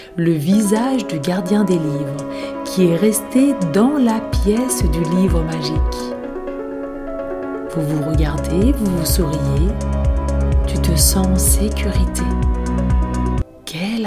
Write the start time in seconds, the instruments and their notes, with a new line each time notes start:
0.52 string quartet G#3 C#4 E4 C#5 D#5, felt piano C#4
0.64 felt piano E4
0.76 felt piano C#4, closed hi-hat
0.88 felt piano G#4
1.00 felt piano C#4
1.12 felt piano C#5
1.24 felt piano C#4, closed hi-hat
1.35 felt piano D#5
1.47 felt piano C#4
1.59 felt piano E4
1.71 felt piano C#4, closed hi-hat
1.83 felt piano G#4
1.95 felt piano C#4
2.07 felt piano C#5
2.19 felt piano C#4, closed hi-hat
2.31 felt piano D#5
2.43 felt piano C#4
2.55 felt piano E4
2.66 felt piano C#4, closed hi-hat
2.79 felt piano G#4
2.90 felt piano C#4
3.02 felt piano C#5
3.14 felt piano C#4, closed hi-hat
3.26 felt piano D#5
3.38 felt piano C#4
3.50 felt piano E4
3.62 felt piano C#4, closed hi-hat
3.74 felt piano G#4
3.85 felt piano C#4
3.97 felt piano C#5
4.09 felt piano C#4, closed hi-hat
4.21 felt piano D#5
4.33 felt piano B3, string quartet B3 F#4 C#5, kick
4.45 felt piano D#4
4.57 felt piano B3, closed hi-hat
4.69 felt piano F#4
4.80 felt piano B3, kick
4.92 felt piano B4
5.04 felt piano B3, closed hi-hat
5.16 felt piano C#5
5.28 felt piano B3, kick
5.40 felt piano D#4
5.52 felt piano B3, closed hi-hat
5.64 felt piano F#4
5.76 felt piano B3, kick
5.88 felt piano B4
6.00 felt piano B3, closed hi-hat
6.12 felt piano C#5
6.23 felt piano C#4
6.35 felt piano F#4
6.47 felt piano C#4
6.59 felt piano A4
6.71 felt piano C#4
6.83 felt piano C#5
6.95 felt piano C#4
7.07 felt piano E5
7.19 felt piano C#4
7.31 felt piano F#4
7.42 felt piano C#4
7.54 felt piano A4
7.66 felt piano C#4
7.78 felt piano C#5
7.90 felt piano C#4
8.02 felt piano E5
8.13 double bass section C#2, string quartet C#3 E3 G#3 E4 D#5, felt piano C#4, kick, closed hi-hat
8.26 felt piano E4, closed hi-hat
8.38 felt piano C#4, closed hi-hat
8.50 felt piano G#4, closed hi-hat
8.62 felt piano C#4, kick, closed hi-hat
8.74 felt piano C#5, closed hi-hat
8.86 felt piano C#4, closed hi-hat
8.97 felt piano D#5, closed hi-hat
9.09 felt piano C#4, kick, closed hi-hat
9.21 felt piano E4, closed hi-hat
9.33 felt piano C#4, closed hi-hat
9.45 felt piano G#4, closed hi-hat
9.57 felt piano C#4, kick, closed hi-hat
9.69 felt piano C#5, closed hi-hat
9.81 felt piano C#4, closed hi-hat
9.93 felt piano D#5, closed hi-hat
10.04 felt piano C#4, kick, closed hi-hat
10.16 felt piano E4, closed hi-hat
10.28 felt piano C#4, closed hi-hat
10.40 felt piano G#4, closed hi-hat
10.52 felt piano C#4, kick, closed hi-hat
10.64 felt piano C#5, closed hi-hat
10.76 felt piano C#4, closed hi-hat
10.88 felt piano D#5, closed hi-hat
11.00 felt piano C#4, kick, closed hi-hat
11.12 felt piano E4, closed hi-hat
11.23 felt piano C#4, closed hi-hat
11.35 felt piano G#4, closed hi-hat
11.47 felt piano C#4, kick, closed hi-hat
11.59 felt piano C#5, closed hi-hat
11.71 felt piano C#4, closed hi-hat
11.83 felt piano D#5, closed hi-hat
11.95 double bass section B1, string quartet F#3 B3 D#4 F#4, felt piano B3, kick, closed hi-hat
12.07 felt piano D#4, closed hi-hat
12.19 felt piano B3, closed hi-hat
12.30 felt piano F#4, closed hi-hat
12.42 felt piano B3, kick, closed hi-hat
12.54 felt piano B4, closed hi-hat
12.66 felt piano B3, closed hi-hat
12.78 felt piano C#5, closed hi-hat
12.90 felt piano B3, kick, closed hi-hat
13.02 felt piano D#4, closed hi-hat
13.14 felt piano B3, closed hi-hat
13.26 felt piano F#4, closed hi-hat
13.38 felt piano B3, kick, closed hi-hat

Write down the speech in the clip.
le visage du gardien des livres, qui est resté dans la pièce du livre magique. Vous vous regardez, vous vous souriez, tu te sens en sécurité. Quelle